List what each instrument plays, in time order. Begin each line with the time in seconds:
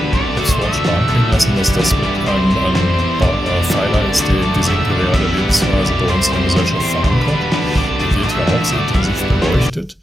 Already playing: overdriven electric guitar G2 D3 G3 B3 D4 G4, lead electric guitar B4
0.02 picked electric bass D2
0.11 picked electric bass C2, overdriven electric guitar G2 D3 G3 B3 D4 G4, lead electric guitar D5, kick, snare, closed hi-hat
0.35 picked electric bass D2, overdriven electric guitar D3 F#3 A3 D4 F#4, closed hi-hat
0.49 kick
0.60 picked electric bass A1, overdriven electric guitar D3 F#3 A3 D4 F#4, lead electric guitar E5, closed hi-hat
0.73 picked electric bass D2
0.84 picked electric bass A1, overdriven electric guitar D3 F#3 A3 D4 F#4, snare, closed hi-hat
1.08 picked electric bass B1, overdriven electric guitar D3 F#3 A3 D4 F#4, closed hi-hat
1.32 picked electric bass E2, overdriven electric guitar E2 B2 E3 G3 B3 E4 G4, lead electric guitar F#5, kick, closed hi-hat
1.56 overdriven electric guitar E2 B2 E3 G3 B3 E4 G4, picked electric bass G2, closed hi-hat
1.68 kick
1.79 overdriven electric guitar E2 B2 E3 G3 B3 E4 G4, lead electric guitar D5, snare, closed hi-hat
1.92 picked electric bass D3, kick
2.03 overdriven electric guitar E2 B2 E3 G3 B3 E4 G4, picked electric bass G2, snare, closed hi-hat
2.26 picked electric bass C2, overdriven electric guitar C3 E3 G3 C4 E4 G4, lead electric guitar C5, closed hi-hat
2.50 overdriven electric guitar C3 E3 G3 C4 E4 G4, closed hi-hat
2.75 picked electric bass A1, overdriven electric guitar C3 E3 G3 C4 E4 G4, lead electric guitar C5, snare, closed hi-hat
2.98 picked electric bass E2, overdriven electric guitar C3 E3 G3 C4 E4 G4, closed hi-hat
3.22 picked electric bass G1, overdriven electric guitar G2 D3 G3 B3 D4 G4, lead electric guitar D5, kick, closed hi-hat
3.46 picked electric bass E1, overdriven electric guitar G2 D3 G3 B3 D4 G4, closed hi-hat
3.70 overdriven electric guitar G2 D3 G3 B3 D4 G4, snare, closed hi-hat
3.82 picked electric bass D2
3.94 picked electric bass C2, overdriven electric guitar G2 D3 G3 B3 D4 G4, kick, closed hi-hat
4.17 picked electric bass D2, overdriven electric guitar D3 F#3 A3 D4 F#4, closed hi-hat
4.30 kick
4.41 picked electric bass A1, overdriven electric guitar D3 F#3 A3 D4 F#4, closed hi-hat
4.54 picked electric bass D2
4.64 picked electric bass F#1, overdriven electric guitar D3 F#3 A3 D4 F#4, lead electric guitar E5, snare
4.79 high tom
4.88 picked electric bass E1, overdriven electric guitar D3 F#3 A3 D4 F#4, lead electric guitar D5, mid tom
5.02 floor tom
5.13 overdriven electric guitar E2 B2 E3 G3 B3 E4 G4, picked electric bass E2, lead electric guitar E5, kick, closed hi-hat, crash
5.37 overdriven electric guitar E2 B2 E3 G3 B3 E4 G4, picked electric bass G2, lead electric guitar F#5, closed hi-hat
5.49 kick
5.61 overdriven electric guitar E2 B2 E3 G3 B3 E4 G4, lead electric guitar D5, snare, closed hi-hat
5.73 picked electric bass D3, kick
5.83 picked electric bass B1, overdriven electric guitar E2 B2 E3 G3 B3 E4 G4, closed hi-hat
6.07 picked electric bass C2, overdriven electric guitar C3 E3 G3 C4 E4 G4, lead electric guitar C5, closed hi-hat
6.31 overdriven electric guitar C3 E3 G3 C4 G4, lead electric guitar C5, closed hi-hat
6.35 overdriven electric guitar E4
6.54 picked electric bass A1, overdriven electric guitar C3 E3 G3 C4 E4 G4, snare, closed hi-hat
6.78 picked electric bass E2, overdriven electric guitar C3 E3 G3 C4 G4, closed hi-hat
6.82 overdriven electric guitar E4
7.03 picked electric bass G1, overdriven electric guitar G2 D3 G3 B3 D4 G4, lead electric guitar C5, kick, closed hi-hat
7.15 lead electric guitar B4
7.27 picked electric bass E1, overdriven electric guitar G2 D3 G3 B3 D4 G4, closed hi-hat
7.50 overdriven electric guitar G2 D3 G3 B3 D4 G4, lead electric guitar B4, snare, closed hi-hat
7.64 picked electric bass D2
7.74 picked electric bass C2, overdriven electric guitar G2 D3 G3 B3 D4 G4, lead electric guitar D5, kick, snare, closed hi-hat
7.98 picked electric bass D2, overdriven electric guitar D3 F#3 A3 D4 F#4, closed hi-hat
8.11 kick
8.22 picked electric bass A1, overdriven electric guitar D3 F#3 A3 D4 F#4, lead electric guitar E5, closed hi-hat
8.36 picked electric bass D2
8.46 picked electric bass A1, overdriven electric guitar D3 F#3 A3 D4 F#4, snare, closed hi-hat
8.69 picked electric bass D2, overdriven electric guitar D3 F#3 A3 D4 F#4, closed hi-hat
8.78 lead electric guitar D5
8.92 overdriven electric guitar E2 B2 E3 G3 B3 E4 G4, picked electric bass E2, lead electric guitar F#5, kick, closed hi-hat
9.16 overdriven electric guitar E2 B2 E3 G3 B3 E4 G4, picked electric bass G2, closed hi-hat
9.30 kick
9.40 overdriven electric guitar E2 B2 E3 G3 B3 E4 G4, lead electric guitar D5, snare, closed hi-hat
9.54 picked electric bass D3, kick
9.63 overdriven electric guitar E2 B2 E3 G3 B3 E4 G4, closed hi-hat